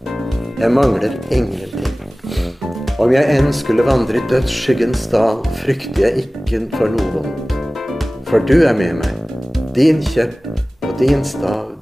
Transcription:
0.06 A#1 C#4 F4 A#4 C5, muted clean electric guitar stroke, closed hi-hat
0.19 C#4, closed hi-hat
0.32 muted clean electric guitar stroke, kick, closed hi-hat
0.44 closed hi-hat
0.57 A#1 C4, closed hi-hat
0.70 C#4 C5, closed hi-hat
0.83 A1 E5, kick, snare, clap
0.96 F5, closed hi-hat
1.08 E1 C#4 C#5, closed hi-hat
1.22 C5, closed hi-hat
1.34 F1 F4, kick, closed hi-hat
1.47 closed hi-hat
1.60 muted clean electric guitar stroke, closed hi-hat
1.72 F1 D4, closed hi-hat
1.85 C4, kick, snare, clap
1.98 G1, closed hi-hat
2.11 muted clean electric guitar stroke, closed hi-hat
2.24 F1 A3, closed hi-hat
2.36 F2, muted clean electric guitar stroke, kick, closed hi-hat
2.49 closed hi-hat
2.61 F2 G3 A5, closed hi-hat
2.75 D2 A3 C5, closed hi-hat
2.88 D5 F5, kick, snare, clap
3.00 F2 F5, closed hi-hat
3.13 D4, closed hi-hat
3.26 C#2 C4 G5, closed hi-hat
3.38 D2 D4 E4 F4 A4 C5, kick, closed hi-hat
3.52 closed hi-hat
3.64 E4 F4 A4 C5, muted clean electric guitar stroke, closed hi-hat
3.77 D2 C4 E4 F4 A4 C5, closed hi-hat
3.91 D4, kick, snare, clap
4.03 C2, closed hi-hat
4.16 A#1 C#4 F4 A#4 C5, muted clean electric guitar stroke, closed hi-hat
4.30 C#4, closed hi-hat
4.42 muted clean electric guitar stroke, kick, closed hi-hat
4.55 closed hi-hat
4.67 A#1 C4, closed hi-hat
4.80 C#4, closed hi-hat
4.94 A1, kick, snare, clap
5.06 closed hi-hat
5.19 C#4, closed hi-hat
5.32 closed hi-hat
5.44 F1 F4, kick, closed hi-hat
5.57 closed hi-hat
5.70 muted clean electric guitar stroke, closed hi-hat
5.83 F1 D4, closed hi-hat
5.96 F4, kick, snare, clap
6.08 A1, closed hi-hat
6.21 muted clean electric guitar stroke, closed hi-hat
6.34 G1 D4, closed hi-hat
6.46 muted clean electric guitar stroke, kick, closed hi-hat
6.60 closed hi-hat
6.72 G1 C4 D4 G4 A4 C5 A5, closed hi-hat
6.85 D4, closed hi-hat
6.98 F1 D4 G4 A4 C5 F5, kick, snare, clap
7.11 closed hi-hat
7.24 C#2 D4 G4 A4 C5 D5, closed hi-hat
7.37 C4, closed hi-hat
7.49 D2 D4 E4 F4 A4 C5, kick, closed hi-hat
7.62 closed hi-hat
7.75 E4 F4 A4 C5, muted clean electric guitar stroke, closed hi-hat
7.87 D2 C4 E4 F4 A4 D5, closed hi-hat
8.01 D4, kick, snare, clap
8.13 C2, closed hi-hat
8.26 A#1 C#4 F4 A#4 C5, muted clean electric guitar stroke, closed hi-hat
8.39 C#4, closed hi-hat
8.52 muted clean electric guitar stroke, kick, closed hi-hat
8.65 closed hi-hat
8.77 A#1 C4, closed hi-hat
8.90 C#4, closed hi-hat
9.04 A1, kick, snare, clap
9.16 closed hi-hat
9.29 B1 C#4, closed hi-hat
9.42 closed hi-hat
9.55 C2 C4, kick, closed hi-hat
9.68 closed hi-hat
9.81 muted clean electric guitar stroke, closed hi-hat
9.93 C2 D4, closed hi-hat
10.06 E4, kick, snare, clap
10.18 A#1, closed hi-hat
10.31 muted clean electric guitar stroke, closed hi-hat
10.44 A1 D4, closed hi-hat
10.57 muted clean electric guitar stroke, kick, closed hi-hat
10.70 closed hi-hat
10.82 A1 C4 D4 E4 G4 A#4, closed hi-hat
10.95 D4, closed hi-hat
11.08 G1 D4 E4 G4 A#4, kick, snare, clap
11.21 closed hi-hat
11.33 B1 D4 E4 G4 A#4, closed hi-hat
11.47 C4, closed hi-hat

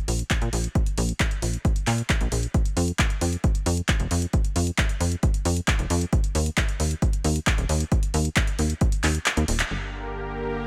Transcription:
0.08 A#1, open hi-hat
0.19 closed hi-hat
0.30 kick, clap, closed hi-hat
0.42 A#2, closed hi-hat
0.53 A#1, open hi-hat
0.64 closed hi-hat
0.75 kick, closed hi-hat
0.86 closed hi-hat
0.98 A#1, open hi-hat
1.09 closed hi-hat
1.20 kick, clap, closed hi-hat
1.31 closed hi-hat
1.42 A#1, open hi-hat
1.54 closed hi-hat
1.65 kick, closed hi-hat
1.76 closed hi-hat
1.87 A#2, clap, open hi-hat
1.98 closed hi-hat
2.10 kick, clap, closed hi-hat
2.21 A#1, closed hi-hat
2.32 A#1, open hi-hat
2.43 closed hi-hat
2.54 kick, closed hi-hat
2.66 closed hi-hat
2.77 F2, open hi-hat
2.88 closed hi-hat
2.99 kick, clap, closed hi-hat
3.10 closed hi-hat
3.21 F2, open hi-hat
3.33 closed hi-hat
3.44 kick, closed hi-hat
3.55 closed hi-hat
3.66 F2, open hi-hat
3.77 closed hi-hat
3.88 kick, clap, closed hi-hat
4.00 F1, closed hi-hat
4.11 F2, open hi-hat
4.22 closed hi-hat
4.33 kick, closed hi-hat
4.45 closed hi-hat
4.56 F2, open hi-hat
4.67 closed hi-hat
4.78 kick, clap, closed hi-hat
4.89 closed hi-hat
5.00 F2, open hi-hat
5.12 closed hi-hat
5.23 kick, closed hi-hat
5.34 closed hi-hat
5.45 F2, open hi-hat
5.57 closed hi-hat
5.68 kick, clap, closed hi-hat
5.79 F1, closed hi-hat
5.90 F2, open hi-hat
6.01 closed hi-hat
6.13 kick, closed hi-hat
6.24 closed hi-hat
6.35 D#2, open hi-hat
6.46 closed hi-hat
6.57 kick, clap, closed hi-hat
6.69 closed hi-hat
6.80 D#2, open hi-hat
6.91 closed hi-hat
7.02 kick, closed hi-hat
7.13 closed hi-hat
7.24 D#2, open hi-hat
7.36 closed hi-hat
7.47 kick, clap, closed hi-hat
7.58 D#1, closed hi-hat
7.69 D#2, open hi-hat
7.80 closed hi-hat
7.92 kick, closed hi-hat
8.03 closed hi-hat
8.14 D#2, open hi-hat
8.25 closed hi-hat
8.36 kick, clap, closed hi-hat
8.47 closed hi-hat
8.59 D#2, open hi-hat
8.70 closed hi-hat
8.81 kick, closed hi-hat
8.92 closed hi-hat
9.04 D#2, clap, open hi-hat
9.15 closed hi-hat
9.26 clap, closed hi-hat
9.37 D#2, closed hi-hat
9.48 D#1, open hi-hat
9.59 clap, closed hi-hat
9.71 G1 D3 A#3 G4 A#4, crash

